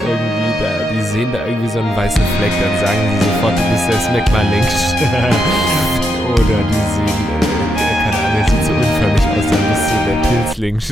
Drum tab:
CC |------|x-----|------|------|
HH |------|-xxxxx|xxxxxx|xxxxxx|
SD |------|---o--|---o--|---o--|
BD |------|o-----|o-----|o-----|

CC |------|
HH |xxxxxx|
SD |---o--|
BD |o-o---|